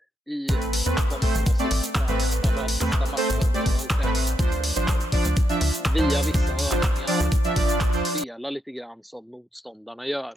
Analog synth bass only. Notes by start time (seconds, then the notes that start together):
0.49 A1
0.86 E2
1.35 A1
1.71 A1
2.08 A1
2.44 A1
2.81 E2
3.30 A1
3.66 A1
4.03 A1
4.39 D2
4.76 A1
5.25 D2
5.61 D2
5.98 D2
6.34 D2
6.71 A1
7.20 D2
7.56 A1
7.93 D2